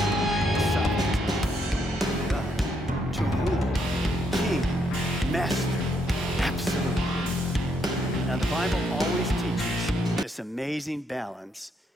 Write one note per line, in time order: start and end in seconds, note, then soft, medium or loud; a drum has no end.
0.00 0.24 G#1 medium
0.00 0.25 G#2 medium
0.00 1.43 G#2 medium
0.00 0.26 D#3 loud
0.00 1.42 D#3 medium
0.00 0.27 G#3 loud
0.00 1.41 G#3 medium
0.00 1.11 G#5 medium
0.12 mid tom medium
0.27 0.77 G#1 medium
0.27 1.41 G#2 medium
0.27 1.42 D#3 medium
0.27 1.43 G#3 loud
0.41 mid tom medium
0.55 mid tom medium
0.84 1.10 G#1 loud
0.84 floor tom medium
0.98 snare medium
1.14 1.39 G#1 medium
1.14 kick loud
1.28 snare loud
1.43 1.70 F1 loud
1.43 kick loud
1.43 crash loud
1.71 1.99 F1 medium
1.71 kick medium
2.01 2.29 F1 medium
2.01 snare loud
2.01 open hi-hat medium
2.30 2.58 F1 medium
2.30 kick medium
2.59 2.87 D#2 medium
2.59 kick loud
2.59 snare medium
2.88 3.15 F1 medium
2.88 high tom medium
3.15 3.44 F1 medium
3.15 mid tom medium
3.32 mid tom medium
3.46 3.77 C2 medium
3.46 floor tom medium
3.61 floor tom medium
3.75 4.20 F1 medium
3.75 4.03 F2 medium
3.75 4.03 C3 medium
3.75 4.03 F3 loud
3.75 kick loud
3.75 open hi-hat medium
4.04 4.31 F2 medium
4.04 4.31 C3 medium
4.04 kick medium
4.33 4.56 F1 medium
4.33 4.60 F2 medium
4.33 4.60 C3 medium
4.33 snare loud
4.33 open hi-hat soft
4.61 4.86 F1 medium
4.61 4.89 F2 medium
4.61 4.89 C3 medium
4.61 kick medium
4.90 5.15 F1 medium
4.90 5.19 F2 medium
4.90 5.19 C3 loud
4.90 5.20 F3 loud
4.90 open hi-hat medium
4.94 5.21 F2 medium
5.20 5.44 F1 medium
5.20 5.47 F2 medium
5.20 5.47 C3 medium
5.20 kick medium
5.50 5.73 C2 medium
5.50 5.76 F2 medium
5.50 5.77 C3 medium
5.50 snare loud
5.50 open hi-hat medium
5.78 6.02 F1 medium
5.78 6.05 F2 medium
5.78 6.05 C3 medium
6.07 6.54 F1 medium
6.07 6.36 F2 loud
6.07 6.36 C3 medium
6.07 6.36 F3 medium
6.07 kick loud
6.07 open hi-hat medium
6.37 6.64 F2 medium
6.37 6.64 C3 medium
6.37 kick medium
6.66 6.90 F1 medium
6.66 6.93 F2 medium
6.66 6.93 C3 medium
6.66 snare loud
6.66 open hi-hat medium
6.96 7.19 F1 medium
6.96 7.24 F2 medium
6.96 7.24 C3 medium
6.96 7.24 F3 loud
6.96 kick medium
7.25 7.48 F1 medium
7.25 7.52 F2 medium
7.25 7.52 C3 medium
7.25 open hi-hat medium
7.55 7.77 F1 medium
7.55 7.81 F2 medium
7.55 7.81 C3 medium
7.55 kick medium
7.84 8.06 C2 medium
7.84 8.10 F2 medium
7.84 8.10 C3 medium
7.84 snare loud
7.84 open hi-hat medium
8.13 8.36 C2 medium
8.13 8.39 F2 medium
8.13 8.40 C3 medium
8.41 8.87 A#1 medium
8.41 8.69 A#2 medium
8.41 8.69 F3 loud
8.41 8.70 A#3 loud
8.41 kick loud
8.41 open hi-hat medium
8.70 8.97 A#2 medium
8.70 8.97 F3 medium
8.70 kick medium
9.00 9.23 A#1 medium
9.00 9.27 A#2 medium
9.00 9.27 F3 medium
9.00 snare loud
9.00 open hi-hat medium
9.28 9.52 A#1 medium
9.28 9.55 A#2 medium
9.28 9.56 F3 medium
9.28 kick medium
9.57 9.81 A#1 medium
9.57 9.85 A#2 medium
9.57 9.86 F3 loud
9.57 9.86 A#3 medium
9.57 open hi-hat medium
9.87 10.11 A#1 medium
9.87 10.14 A#2 medium
9.87 10.14 F3 medium
9.87 kick medium
10.04 snare soft
10.16 10.23 F2 medium
10.16 10.23 A#2 medium
10.16 10.23 F3 medium
10.16 snare loud
10.16 open hi-hat soft